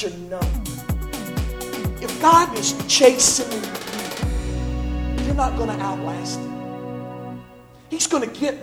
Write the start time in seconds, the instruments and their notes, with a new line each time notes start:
0.42 synth drone B2 B3, synth pluck B3, string section B3, soft synth lead D4, analog synth pad B4 D5 C#6, kick, snare, riser, shaker
0.51 string section C#6, mid tom, shaker
0.65 detuned saw bass B1, analog polysynth B2 F#3 B3, synth pluck D4, open hi-hat, shaker
0.75 detuned saw bass B1, synth pluck B3, string section F#4, shaker
0.89 soft synth lead D4, kick, shaker
1.02 synth pluck F#4, shaker
1.13 detuned saw bass F#1, synth pluck B3, snare, mid tom, open hi-hat, shaker
1.25 detuned saw bass B1, analog polysynth B2 F#3 B3, shaker
1.37 soft synth lead F#4, kick, snare, shaker
1.49 synth pluck B4, shaker
1.61 detuned saw bass B1, synth pluck B3, open hi-hat, shaker
1.73 detuned saw bass B1, synth pluck D4, snare, mid tom, shaker
1.85 synth pluck B3, kick, shaker
1.97 synth pluck F#4, shaker
2.08 detuned saw bass B1, synth pluck B3, snare, open hi-hat, shaker
2.21 detuned saw bass B1, synth pluck B4, shaker
2.32 soft synth lead C#4, synth pluck C#4, string section C#4, analog synth pad E4 E5, kick, snare, shaker
2.39 string section G#3
2.44 mid tom, shaker
2.56 detuned saw bass C#2, analog polysynth C#3 G3 C#4, synth pluck G4, snare, open hi-hat, shaker
2.68 detuned saw bass C#2, synth pluck C#4, shaker
2.80 kick, snare, shaker
2.92 synth pluck C#5, shaker
3.03 detuned saw bass G1, synth pluck C#4, snare, mid tom, open hi-hat, shaker
3.16 detuned saw bass C#2, analog polysynth C#3 G3 C#4, shaker
3.27 soft synth lead C#4, string section F#4, analog synth pad A#4 F#5, kick, snare, shaker
3.40 synth pluck C#5, snare, mid tom, shaker
3.51 detuned saw bass C#2, synth pluck A#3, snare, open hi-hat, shaker
3.63 detuned saw bass C#2, synth pluck F#4, snare, shaker
3.70 string section F#5
3.75 synth pluck A#3, kick, snare, shaker
3.81 snare
3.87 synth pluck A#4, snare, shaker
3.93 snare
3.99 detuned saw bass C#2, synth pluck A#3, snare, open hi-hat, shaker
4.05 snare
4.11 detuned saw bass C#2, synth pluck C#5, snare, shaker
4.17 snare
4.22 detuned saw bass B1, analog polysynth B2 F#3 B3, synth drone B2 B3, string section B3, analog synth pad B3 D4 C#5, synth pluck B3, soft synth lead D4, kick, crash
4.30 string section F#4
4.37 string section C#5
5.18 snare
5.30 kick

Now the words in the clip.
your number, if God is chastening you, you're not going to outlast him. He's going to get